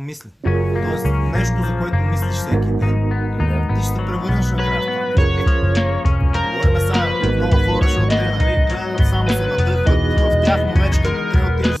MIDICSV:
0, 0, Header, 1, 6, 480
1, 0, Start_track
1, 0, Key_signature, 6, "major"
1, 0, Tempo, 588235
1, 373, Time_signature, 4, 2, 24, 8
1, 9604, End_track
2, 0, Start_track
2, 0, Title_t, "Electric slide guitar"
2, 0, Program_c, 0, 29
2, 3750, Note_on_c, 0, 71, 73
2, 4226, Note_off_c, 0, 71, 0
2, 4230, Note_on_c, 0, 73, 97
2, 4911, Note_off_c, 0, 73, 0
2, 5179, Note_on_c, 0, 70, 79
2, 5653, Note_off_c, 0, 70, 0
2, 5657, Note_on_c, 0, 71, 85
2, 6131, Note_off_c, 0, 71, 0
2, 6141, Note_on_c, 0, 71, 99
2, 6375, Note_off_c, 0, 71, 0
2, 6378, Note_on_c, 0, 73, 83
2, 6611, Note_off_c, 0, 73, 0
2, 6614, Note_on_c, 0, 75, 97
2, 7572, Note_on_c, 0, 71, 89
2, 7605, Note_off_c, 0, 75, 0
2, 8050, Note_on_c, 0, 75, 100
2, 8069, Note_off_c, 0, 71, 0
2, 9013, Note_on_c, 0, 70, 78
2, 9042, Note_off_c, 0, 75, 0
2, 9462, Note_off_c, 0, 70, 0
2, 9493, Note_on_c, 0, 71, 85
2, 9604, Note_off_c, 0, 71, 0
2, 9604, End_track
3, 0, Start_track
3, 0, Title_t, "Reed electric piano"
3, 0, Program_c, 1, 4
3, 355, Note_on_c, 1, 61, 60
3, 368, Note_on_c, 1, 65, 57
3, 382, Note_on_c, 1, 68, 55
3, 398, Note_on_c, 1, 70, 61
3, 537, Control_c, 1, 64, 127
3, 2014, Note_off_c, 1, 61, 0
3, 2020, Note_off_c, 1, 65, 0
3, 2028, Note_off_c, 1, 68, 0
3, 2033, Note_on_c, 1, 59, 61
3, 2035, Note_off_c, 1, 70, 0
3, 2051, Note_on_c, 1, 63, 63
3, 2062, Note_on_c, 1, 66, 57
3, 2064, Control_c, 1, 64, 0
3, 2076, Note_on_c, 1, 70, 71
3, 2215, Control_c, 1, 64, 127
3, 3934, Note_off_c, 1, 59, 0
3, 3943, Note_off_c, 1, 63, 0
3, 3948, Note_off_c, 1, 66, 0
3, 3955, Note_off_c, 1, 70, 0
3, 4200, Note_on_c, 1, 61, 59
3, 4216, Note_on_c, 1, 65, 48
3, 4228, Control_c, 1, 64, 0
3, 4230, Note_on_c, 1, 68, 52
3, 4242, Note_on_c, 1, 70, 64
3, 4365, Control_c, 1, 64, 127
3, 5857, Note_off_c, 1, 61, 0
3, 5864, Note_off_c, 1, 65, 0
3, 5871, Note_off_c, 1, 68, 0
3, 5874, Note_on_c, 1, 58, 43
3, 5878, Note_off_c, 1, 70, 0
3, 5890, Note_on_c, 1, 63, 50
3, 5903, Note_on_c, 1, 66, 55
3, 5910, Control_c, 1, 64, 0
3, 5919, Note_on_c, 1, 70, 61
3, 5928, Note_on_c, 1, 59, 58
3, 5944, Note_off_c, 1, 58, 0
3, 6033, Control_c, 1, 64, 127
3, 7781, Note_off_c, 1, 63, 0
3, 7787, Note_off_c, 1, 66, 0
3, 7795, Note_off_c, 1, 70, 0
3, 7800, Note_off_c, 1, 59, 0
3, 8043, Note_on_c, 1, 59, 58
3, 8057, Note_on_c, 1, 63, 48
3, 8069, Control_c, 1, 64, 0
3, 8071, Note_on_c, 1, 66, 50
3, 8086, Note_on_c, 1, 68, 67
3, 8228, Control_c, 1, 64, 127
3, 9604, Note_off_c, 1, 59, 0
3, 9604, Note_off_c, 1, 63, 0
3, 9604, Note_off_c, 1, 66, 0
3, 9604, Note_off_c, 1, 68, 0
3, 9604, End_track
4, 0, Start_track
4, 0, Title_t, "Clean electric guitar"
4, 0, Program_c, 2, 27
4, 374, Note_on_c, 2, 42, 65
4, 382, Note_on_c, 2, 61, 50
4, 617, Note_on_c, 2, 58, 52
4, 847, Note_off_c, 2, 61, 0
4, 857, Note_on_c, 2, 61, 53
4, 1091, Note_off_c, 2, 58, 0
4, 1101, Note_on_c, 2, 58, 52
4, 1334, Note_on_c, 2, 53, 54
4, 1567, Note_off_c, 2, 58, 0
4, 1576, Note_on_c, 2, 58, 51
4, 1805, Note_off_c, 2, 53, 0
4, 1815, Note_on_c, 2, 53, 57
4, 2056, Note_off_c, 2, 42, 0
4, 2059, Note_on_c, 2, 44, 70
4, 2109, Note_off_c, 2, 53, 0
4, 2109, Note_off_c, 2, 58, 0
4, 2110, Note_off_c, 2, 61, 0
4, 2290, Note_off_c, 2, 44, 0
4, 2300, Note_on_c, 2, 44, 65
4, 2305, Note_on_c, 2, 63, 52
4, 2540, Note_on_c, 2, 59, 54
4, 2765, Note_off_c, 2, 63, 0
4, 2775, Note_on_c, 2, 63, 61
4, 3005, Note_off_c, 2, 59, 0
4, 3014, Note_on_c, 2, 59, 54
4, 3253, Note_on_c, 2, 54, 52
4, 3489, Note_off_c, 2, 59, 0
4, 3499, Note_on_c, 2, 59, 52
4, 3736, Note_off_c, 2, 54, 0
4, 3739, Note_on_c, 2, 54, 57
4, 3970, Note_off_c, 2, 59, 0
4, 3980, Note_on_c, 2, 59, 59
4, 4220, Note_off_c, 2, 44, 0
4, 4270, Note_off_c, 2, 63, 0
4, 4272, Note_off_c, 2, 59, 0
4, 4462, Note_off_c, 2, 54, 0
4, 4465, Note_on_c, 2, 53, 55
4, 4703, Note_on_c, 2, 58, 53
4, 4933, Note_on_c, 2, 61, 63
4, 5164, Note_off_c, 2, 53, 0
4, 5174, Note_on_c, 2, 53, 57
4, 5421, Note_off_c, 2, 58, 0
4, 5642, Note_off_c, 2, 53, 0
4, 5652, Note_on_c, 2, 53, 58
4, 5893, Note_on_c, 2, 44, 76
4, 5948, Note_off_c, 2, 53, 0
4, 5948, Note_off_c, 2, 61, 0
4, 6132, Note_off_c, 2, 44, 0
4, 6142, Note_on_c, 2, 44, 66
4, 6380, Note_on_c, 2, 54, 55
4, 6618, Note_on_c, 2, 59, 54
4, 6858, Note_on_c, 2, 63, 65
4, 7093, Note_off_c, 2, 54, 0
4, 7102, Note_on_c, 2, 54, 58
4, 7339, Note_off_c, 2, 59, 0
4, 7342, Note_on_c, 2, 59, 53
4, 7573, Note_off_c, 2, 54, 0
4, 7583, Note_on_c, 2, 54, 64
4, 7824, Note_off_c, 2, 59, 0
4, 7827, Note_on_c, 2, 59, 63
4, 8059, Note_off_c, 2, 44, 0
4, 8060, Note_on_c, 2, 52, 65
4, 8113, Note_off_c, 2, 54, 0
4, 8297, Note_on_c, 2, 56, 60
4, 8538, Note_off_c, 2, 59, 0
4, 8542, Note_on_c, 2, 59, 54
4, 8776, Note_off_c, 2, 63, 0
4, 8779, Note_on_c, 2, 61, 69
4, 8911, Note_off_c, 2, 61, 0
4, 8911, Note_on_c, 2, 63, 54
4, 9020, Note_off_c, 2, 56, 0
4, 9023, Note_on_c, 2, 56, 56
4, 9259, Note_off_c, 2, 59, 0
4, 9263, Note_on_c, 2, 59, 53
4, 9500, Note_off_c, 2, 56, 0
4, 9503, Note_on_c, 2, 56, 58
4, 9604, Note_off_c, 2, 52, 0
4, 9604, Note_off_c, 2, 56, 0
4, 9604, Note_off_c, 2, 59, 0
4, 9604, Note_off_c, 2, 63, 0
4, 9604, End_track
5, 0, Start_track
5, 0, Title_t, "Picked electric bass"
5, 0, Program_c, 3, 34
5, 374, Note_on_c, 3, 30, 72
5, 758, Note_off_c, 3, 30, 0
5, 855, Note_on_c, 3, 37, 78
5, 1047, Note_off_c, 3, 37, 0
5, 1097, Note_on_c, 3, 34, 81
5, 1481, Note_off_c, 3, 34, 0
5, 1574, Note_on_c, 3, 30, 88
5, 1959, Note_off_c, 3, 30, 0
5, 2053, Note_on_c, 3, 32, 89
5, 2247, Note_off_c, 3, 32, 0
5, 2297, Note_on_c, 3, 32, 87
5, 2777, Note_on_c, 3, 39, 91
5, 2789, Note_off_c, 3, 32, 0
5, 2969, Note_off_c, 3, 39, 0
5, 3018, Note_on_c, 3, 32, 85
5, 3402, Note_off_c, 3, 32, 0
5, 3500, Note_on_c, 3, 35, 90
5, 3883, Note_off_c, 3, 35, 0
5, 4218, Note_on_c, 3, 30, 80
5, 4410, Note_off_c, 3, 30, 0
5, 4589, Note_on_c, 3, 30, 82
5, 4868, Note_off_c, 3, 30, 0
5, 4936, Note_on_c, 3, 29, 77
5, 5235, Note_off_c, 3, 29, 0
5, 5416, Note_on_c, 3, 30, 88
5, 5801, Note_off_c, 3, 30, 0
5, 5901, Note_on_c, 3, 32, 86
5, 6092, Note_off_c, 3, 32, 0
5, 6134, Note_on_c, 3, 32, 88
5, 6328, Note_off_c, 3, 32, 0
5, 6509, Note_on_c, 3, 32, 74
5, 6857, Note_off_c, 3, 32, 0
5, 6857, Note_on_c, 3, 34, 83
5, 7155, Note_off_c, 3, 34, 0
5, 7337, Note_on_c, 3, 32, 98
5, 7721, Note_off_c, 3, 32, 0
5, 7819, Note_on_c, 3, 29, 87
5, 8010, Note_off_c, 3, 29, 0
5, 8055, Note_on_c, 3, 28, 85
5, 8248, Note_off_c, 3, 28, 0
5, 8426, Note_on_c, 3, 28, 93
5, 8705, Note_off_c, 3, 28, 0
5, 8776, Note_on_c, 3, 30, 77
5, 9073, Note_off_c, 3, 30, 0
5, 9254, Note_on_c, 3, 28, 84
5, 9604, Note_off_c, 3, 28, 0
5, 9604, End_track
6, 0, Start_track
6, 0, Title_t, "Drums"
6, 4217, Note_on_c, 9, 36, 96
6, 4218, Note_on_c, 9, 42, 70
6, 4299, Note_off_c, 9, 36, 0
6, 4299, Note_off_c, 9, 42, 0
6, 4458, Note_on_c, 9, 36, 88
6, 4468, Note_on_c, 9, 42, 76
6, 4539, Note_off_c, 9, 36, 0
6, 4550, Note_off_c, 9, 42, 0
6, 4693, Note_on_c, 9, 42, 89
6, 4708, Note_on_c, 9, 38, 92
6, 4774, Note_off_c, 9, 42, 0
6, 4790, Note_off_c, 9, 38, 0
6, 4938, Note_on_c, 9, 36, 82
6, 4942, Note_on_c, 9, 42, 71
6, 5019, Note_off_c, 9, 36, 0
6, 5023, Note_off_c, 9, 42, 0
6, 5074, Note_on_c, 9, 36, 76
6, 5155, Note_off_c, 9, 36, 0
6, 5175, Note_on_c, 9, 42, 77
6, 5256, Note_off_c, 9, 42, 0
6, 5406, Note_on_c, 9, 42, 66
6, 5415, Note_on_c, 9, 36, 83
6, 5487, Note_off_c, 9, 42, 0
6, 5497, Note_off_c, 9, 36, 0
6, 5663, Note_on_c, 9, 42, 74
6, 5672, Note_on_c, 9, 38, 87
6, 5745, Note_off_c, 9, 42, 0
6, 5753, Note_off_c, 9, 38, 0
6, 5903, Note_on_c, 9, 42, 57
6, 5985, Note_off_c, 9, 42, 0
6, 6132, Note_on_c, 9, 42, 76
6, 6135, Note_on_c, 9, 36, 96
6, 6214, Note_off_c, 9, 42, 0
6, 6216, Note_off_c, 9, 36, 0
6, 6376, Note_on_c, 9, 36, 90
6, 6389, Note_on_c, 9, 42, 77
6, 6457, Note_off_c, 9, 36, 0
6, 6470, Note_off_c, 9, 42, 0
6, 6611, Note_on_c, 9, 42, 91
6, 6626, Note_on_c, 9, 38, 102
6, 6692, Note_off_c, 9, 42, 0
6, 6708, Note_off_c, 9, 38, 0
6, 6853, Note_on_c, 9, 42, 67
6, 6855, Note_on_c, 9, 36, 81
6, 6935, Note_off_c, 9, 42, 0
6, 6937, Note_off_c, 9, 36, 0
6, 6992, Note_on_c, 9, 36, 88
6, 7074, Note_off_c, 9, 36, 0
6, 7096, Note_on_c, 9, 42, 78
6, 7177, Note_off_c, 9, 42, 0
6, 7327, Note_on_c, 9, 42, 66
6, 7335, Note_on_c, 9, 36, 87
6, 7408, Note_off_c, 9, 42, 0
6, 7416, Note_off_c, 9, 36, 0
6, 7580, Note_on_c, 9, 42, 77
6, 7589, Note_on_c, 9, 38, 94
6, 7662, Note_off_c, 9, 42, 0
6, 7670, Note_off_c, 9, 38, 0
6, 7822, Note_on_c, 9, 42, 68
6, 7903, Note_off_c, 9, 42, 0
6, 8053, Note_on_c, 9, 42, 79
6, 8055, Note_on_c, 9, 36, 96
6, 8135, Note_off_c, 9, 42, 0
6, 8137, Note_off_c, 9, 36, 0
6, 8296, Note_on_c, 9, 36, 89
6, 8305, Note_on_c, 9, 42, 80
6, 8378, Note_off_c, 9, 36, 0
6, 8386, Note_off_c, 9, 42, 0
6, 8529, Note_on_c, 9, 42, 102
6, 8545, Note_on_c, 9, 38, 101
6, 8611, Note_off_c, 9, 42, 0
6, 8626, Note_off_c, 9, 38, 0
6, 8775, Note_on_c, 9, 36, 87
6, 8777, Note_on_c, 9, 42, 67
6, 8856, Note_off_c, 9, 36, 0
6, 8858, Note_off_c, 9, 42, 0
6, 8912, Note_on_c, 9, 36, 82
6, 8994, Note_off_c, 9, 36, 0
6, 9014, Note_on_c, 9, 42, 79
6, 9095, Note_off_c, 9, 42, 0
6, 9250, Note_on_c, 9, 42, 59
6, 9254, Note_on_c, 9, 36, 81
6, 9331, Note_off_c, 9, 42, 0
6, 9336, Note_off_c, 9, 36, 0
6, 9498, Note_on_c, 9, 42, 73
6, 9507, Note_on_c, 9, 38, 94
6, 9580, Note_off_c, 9, 42, 0
6, 9589, Note_off_c, 9, 38, 0
6, 9604, End_track
0, 0, End_of_file